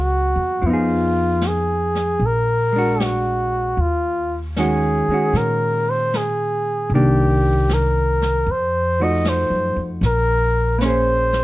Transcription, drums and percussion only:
0.64 brush sweep
1.41 snare, hi-hat pedal
1.95 snare
2.21 brush sweep
3.00 snare, hi-hat pedal
3.78 brush sweep
4.56 snare, hi-hat pedal
5.35 brush sweep, snare
6.14 snare, hi-hat pedal
6.91 brush sweep
7.69 snare, hi-hat pedal
8.22 snare
8.48 brush sweep
9.25 snare, hi-hat pedal
10.03 brush sweep, snare
10.81 snare, hi-hat pedal
11.33 snare

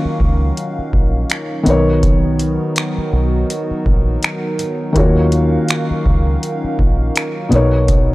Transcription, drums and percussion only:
0.20 kick
0.57 closed hi-hat
0.93 kick
1.30 finger snap, closed hi-hat
1.66 closed hi-hat
2.03 kick, closed hi-hat
2.39 closed hi-hat
2.76 finger snap, closed hi-hat
3.50 closed hi-hat
3.86 kick
4.23 finger snap, closed hi-hat
4.59 closed hi-hat
4.96 kick, closed hi-hat
5.32 closed hi-hat
5.68 finger snap, closed hi-hat
6.06 kick
6.43 closed hi-hat
6.79 kick
7.15 finger snap, closed hi-hat
7.52 closed hi-hat
7.88 kick, closed hi-hat

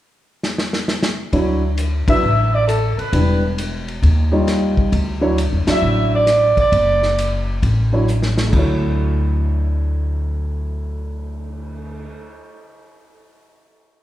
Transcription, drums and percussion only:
0.43 snare
0.58 snare
0.73 snare
0.88 snare
1.03 snare
1.33 kick, ride
1.78 hi-hat pedal, ride
2.08 kick, ride
2.68 cross-stick, hi-hat pedal, ride
2.99 ride
3.13 kick, ride
3.58 hi-hat pedal, ride
3.88 ride
4.03 kick, ride
4.47 cross-stick, snare, hi-hat pedal, ride
4.77 kick
4.92 kick, ride
5.38 hi-hat pedal, ride
5.67 snare, ride
6.27 cross-stick, snare, hi-hat pedal, ride
6.57 kick, ride
6.72 kick, ride
7.03 snare
7.18 hi-hat pedal, ride
7.63 kick, ride
8.08 hi-hat pedal
8.23 snare
8.38 snare
8.53 kick, crash
8.83 cymbal swell

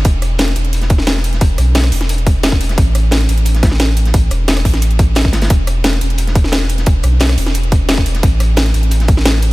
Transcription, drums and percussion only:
0.05 kick, closed hi-hat
0.22 cross-stick, closed hi-hat
0.39 snare, closed hi-hat
0.48 closed hi-hat
0.55 closed hi-hat
0.65 closed hi-hat
0.73 closed hi-hat
0.81 snare, closed hi-hat
0.90 kick, closed hi-hat
0.98 snare
1.07 snare, closed hi-hat
1.17 snare
1.24 closed hi-hat
1.33 snare, closed hi-hat
1.41 kick, closed hi-hat
1.58 cross-stick, closed hi-hat
1.75 snare, closed hi-hat
1.84 cross-stick, closed hi-hat
1.92 closed hi-hat, open hi-hat
2.01 snare, closed hi-hat
2.09 closed hi-hat
2.18 closed hi-hat
2.27 kick, closed hi-hat
2.43 snare, closed hi-hat
2.52 kick
2.61 closed hi-hat
2.69 snare, closed hi-hat
2.78 kick, closed hi-hat
2.95 cross-stick, closed hi-hat
3.11 snare, closed hi-hat
3.20 closed hi-hat
3.29 closed hi-hat
3.38 closed hi-hat
3.45 closed hi-hat
3.55 snare, closed hi-hat
3.63 kick, snare, closed hi-hat
3.71 snare
3.79 snare, closed hi-hat
3.97 closed hi-hat
4.05 snare, closed hi-hat
4.14 kick, closed hi-hat
4.31 cross-stick, closed hi-hat
4.48 snare, closed hi-hat
4.57 cross-stick, closed hi-hat
4.65 kick, closed hi-hat, open hi-hat
4.74 snare, closed hi-hat
4.82 closed hi-hat
4.91 closed hi-hat
4.99 kick, closed hi-hat
5.15 snare, closed hi-hat
5.25 kick
5.33 snare, closed hi-hat
5.42 snare, closed hi-hat
5.50 kick, closed hi-hat
5.67 cross-stick, closed hi-hat
5.84 snare, closed hi-hat
5.93 closed hi-hat
6.01 closed hi-hat
6.10 closed hi-hat
6.18 closed hi-hat
6.27 snare, closed hi-hat
6.35 kick, closed hi-hat
6.44 snare
6.52 snare, closed hi-hat
6.61 snare
6.69 closed hi-hat
6.78 snare, closed hi-hat
6.86 kick, closed hi-hat
7.03 cross-stick, closed hi-hat
7.20 snare, closed hi-hat
7.29 cross-stick, closed hi-hat
7.38 closed hi-hat, open hi-hat
7.46 snare, closed hi-hat
7.54 closed hi-hat
7.63 closed hi-hat
7.72 kick, closed hi-hat
7.89 snare, closed hi-hat
7.98 kick
8.06 closed hi-hat
8.15 snare, closed hi-hat
8.23 kick, closed hi-hat
8.40 cross-stick, closed hi-hat
8.57 snare, closed hi-hat
8.66 closed hi-hat
8.74 closed hi-hat
8.83 closed hi-hat
8.91 closed hi-hat
9.00 snare, closed hi-hat
9.08 kick, closed hi-hat
9.17 snare
9.25 snare, closed hi-hat
9.34 snare
9.42 closed hi-hat

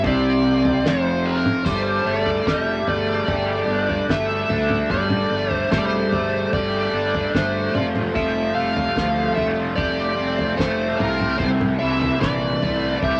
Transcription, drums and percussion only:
0.04 kick, floor tom
0.65 floor tom
0.86 snare
1.46 mid tom
1.66 kick, floor tom, crash
2.26 floor tom
2.47 kick, snare
2.88 floor tom
3.28 kick, floor tom
3.89 floor tom
4.09 kick, snare
4.50 mid tom
4.70 mid tom
4.90 kick, floor tom
5.10 mid tom
5.51 floor tom
5.71 kick, snare, mid tom
6.12 floor tom
6.53 kick, floor tom
7.15 floor tom
7.35 kick, snare
7.75 mid tom
7.96 mid tom
8.16 kick, floor tom
8.77 floor tom
8.97 kick, snare
9.37 floor tom
9.78 kick, floor tom
10.39 floor tom
10.59 kick, snare
11.00 mid tom
11.20 mid tom
11.40 kick, floor tom
11.61 mid tom
12.01 floor tom
12.21 kick, snare, mid tom
12.63 floor tom
13.02 kick, floor tom

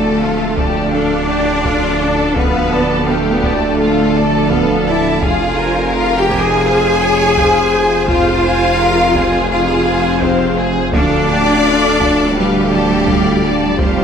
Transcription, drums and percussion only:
0.58 taiko
1.65 taiko
2.36 taiko
3.43 taiko
4.51 taiko
5.23 taiko
6.30 taiko
7.37 taiko
8.08 taiko
9.15 taiko
10.22 taiko
10.93 taiko
12.00 taiko
13.08 taiko
13.79 taiko

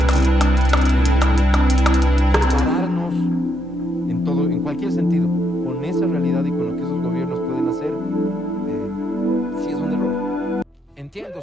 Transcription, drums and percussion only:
0.01 closed hi-hat
0.09 closed hi-hat, percussion blips
0.11 closed hi-hat
0.13 closed hi-hat
0.15 closed hi-hat
0.18 closed hi-hat
0.20 closed hi-hat
0.22 closed hi-hat
0.25 closed hi-hat
0.41 closed hi-hat, percussion blips
0.57 closed hi-hat
0.61 closed hi-hat
0.65 closed hi-hat
0.69 closed hi-hat
0.73 closed hi-hat, percussion blips
0.77 closed hi-hat
0.81 closed hi-hat
0.85 closed hi-hat
0.89 closed hi-hat
1.06 closed hi-hat
1.22 closed hi-hat, percussion blips, shaker
1.38 closed hi-hat
1.54 closed hi-hat, percussion blips
1.70 closed hi-hat
1.78 closed hi-hat
1.86 closed hi-hat, percussion blips
1.94 closed hi-hat
2.02 closed hi-hat
2.18 closed hi-hat
2.34 cross-stick, closed hi-hat, percussion blips
2.42 closed hi-hat
2.50 closed hi-hat
2.59 closed hi-hat

